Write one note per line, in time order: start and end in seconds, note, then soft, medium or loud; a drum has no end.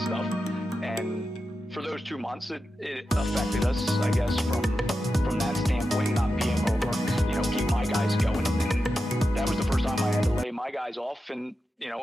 0.00 1.04 G#2 medium
0.00 3.09 G#2 medium
0.00 1.06 F#3 medium
0.00 1.06 A#3 medium
0.00 3.09 A#3 medium
0.00 1.06 D#4 medium
0.00 3.09 F#4 medium
0.00 1.06 A#4 medium
0.00 1.06 D#5 medium
0.00 3.09 D#5 medium
0.06 0.20 A#3 medium
0.32 0.40 F#3 medium
0.46 0.56 D#4 medium
0.72 0.81 A#3 medium
0.97 1.07 F#4 loud
3.11 3.42 G#1 loud
3.11 10.43 D#3 medium
3.11 3.25 G#3 loud
3.11 3.85 G#3 medium
3.11 10.43 G#3 medium
3.11 10.43 B3 medium
3.11 3.85 D#4 medium
3.11 10.43 G#4 medium
3.11 3.85 B4 loud
3.11 10.43 B4 medium
3.11 kick loud
3.11 closed hi-hat medium
3.11 crash loud
3.11 cabasa medium
3.27 cabasa soft
3.37 3.51 F#3 medium
3.37 open hi-hat medium
3.37 cabasa medium
3.52 3.58 G#1 medium
3.52 closed hi-hat soft
3.52 cabasa soft
3.62 3.76 B3 medium
3.62 kick loud
3.62 closed hi-hat medium
3.62 cabasa medium
3.77 djembe tone medium
3.77 cabasa soft
3.87 4.29 G#2 medium
3.87 3.96 F#3 medium
3.87 5.12 G#3 medium
3.87 5.12 D#4 medium
3.87 5.12 B4 loud
3.87 open hi-hat medium
3.87 cabasa medium
4.03 4.12 D#4 medium
4.03 closed hi-hat soft
4.03 cabasa soft
4.13 kick loud
4.13 closed hi-hat medium
4.13 cabasa medium
4.28 4.57 D#2 medium
4.28 4.37 B3 medium
4.28 djembe tone medium
4.38 open hi-hat medium
4.38 djembe slap loud
4.38 cabasa medium
4.53 4.63 F#4 loud
4.53 closed hi-hat soft
4.53 djembe tone medium
4.53 cabasa soft
4.64 4.77 G#3 loud
4.64 kick loud
4.64 cross-stick loud
4.64 closed hi-hat medium
4.64 cabasa medium
4.79 4.85 G#1 loud
4.79 cross-stick loud
4.79 mid tom medium
4.89 5.03 F#3 medium
4.89 open hi-hat medium
4.89 djembe slap loud
4.89 cabasa medium
5.04 closed hi-hat soft
5.04 mid tom medium
5.04 cabasa soft
5.15 5.46 G#1 loud
5.15 5.88 G#3 medium
5.15 5.28 B3 medium
5.15 5.88 D#4 medium
5.15 5.88 B4 medium
5.15 kick loud
5.15 closed hi-hat medium
5.15 cabasa medium
5.31 cabasa soft
5.40 5.48 F#3 medium
5.40 open hi-hat medium
5.40 djembe tone medium
5.40 cabasa loud
5.55 5.61 G#1 medium
5.55 5.64 D#4 medium
5.55 closed hi-hat soft
5.55 cabasa soft
5.65 kick loud
5.65 closed hi-hat medium
5.65 cabasa medium
5.80 5.90 B3 medium
5.80 djembe tone medium
5.80 cabasa soft
5.91 6.33 G#2 medium
5.91 7.16 G#3 loud
5.91 7.16 D#4 medium
5.91 7.16 D#5 loud
5.91 open hi-hat medium
5.91 cabasa loud
6.06 6.15 F#4 loud
6.06 closed hi-hat soft
6.06 cabasa soft
6.16 6.30 G#3 loud
6.16 kick loud
6.16 closed hi-hat medium
6.16 cabasa medium
6.31 6.61 D#2 medium
6.41 6.56 F#3 medium
6.41 open hi-hat medium
6.41 djembe slap loud
6.41 cabasa loud
6.57 closed hi-hat soft
6.57 cabasa soft
6.67 6.81 B3 medium
6.67 kick loud
6.67 cross-stick medium
6.67 closed hi-hat medium
6.67 cabasa medium
6.82 6.89 G#1 loud
6.82 cross-stick loud
6.82 mid tom medium
6.82 djembe slap loud
6.93 7.01 F#3 medium
6.93 open hi-hat medium
6.93 cabasa medium
7.08 7.17 D#4 medium
7.08 open hi-hat medium
7.08 mid tom medium
7.08 djembe tone medium
7.08 cabasa soft
7.18 7.49 G#1 loud
7.18 7.92 G#3 medium
7.18 7.92 D#4 medium
7.18 7.92 B4 loud
7.18 kick loud
7.18 closed hi-hat medium
7.18 cabasa medium
7.33 7.42 B3 medium
7.33 cabasa soft
7.44 open hi-hat medium
7.44 cabasa medium
7.59 7.65 G#1 medium
7.59 7.68 F#4 loud
7.59 closed hi-hat soft
7.59 cabasa soft
7.69 7.82 G#3 loud
7.69 kick loud
7.69 closed hi-hat medium
7.69 cabasa medium
7.83 djembe tone medium
7.83 cabasa soft
7.94 8.36 G#2 medium
7.94 8.09 F#3 medium
7.94 9.19 G#3 medium
7.94 9.19 D#4 medium
7.94 9.19 B4 loud
7.94 open hi-hat medium
7.94 cabasa loud
8.09 closed hi-hat soft
8.09 cabasa soft
8.20 8.33 B3 medium
8.20 kick loud
8.20 closed hi-hat medium
8.20 cabasa medium
8.34 8.64 D#2 medium
8.34 djembe tone loud
8.45 8.53 F#3 medium
8.45 open hi-hat medium
8.45 djembe slap loud
8.45 cabasa loud
8.60 8.69 D#4 medium
8.60 closed hi-hat soft
8.60 djembe tone medium
8.60 cabasa soft
8.70 kick loud
8.70 cross-stick medium
8.70 closed hi-hat medium
8.70 cabasa medium
8.85 8.92 G#1 loud
8.85 8.95 B3 medium
8.85 cross-stick medium
8.85 mid tom medium
8.96 open hi-hat medium
8.96 djembe slap loud
8.96 cabasa loud
9.11 9.20 F#4 loud
9.11 closed hi-hat soft
9.11 mid tom medium
9.11 cabasa soft
9.21 9.53 G#1 loud
9.21 9.35 G#3 loud
9.21 9.95 G#3 medium
9.21 9.95 D#4 medium
9.21 9.95 B4 medium
9.21 kick loud
9.21 closed hi-hat medium
9.21 cabasa medium
9.37 cabasa soft
9.47 9.61 F#3 medium
9.47 open hi-hat medium
9.47 djembe tone medium
9.47 cabasa medium
9.62 9.68 G#1 medium
9.62 kick medium
9.62 closed hi-hat soft
9.62 cabasa soft
9.72 9.86 B3 medium
9.72 kick loud
9.72 closed hi-hat medium
9.72 cabasa medium
9.87 djembe tone medium
9.87 cabasa soft
9.98 10.40 G#2 medium
9.98 10.06 F#3 medium
9.98 10.43 G#3 medium
9.98 10.43 D#4 medium
9.98 10.43 D#5 loud
9.98 open hi-hat medium
9.98 cabasa loud
10.13 10.22 D#4 medium
10.13 closed hi-hat soft
10.13 cabasa soft
10.23 kick loud
10.23 closed hi-hat medium
10.23 cabasa medium
10.38 10.43 D#2 medium
10.38 10.43 B3 medium
10.38 cabasa soft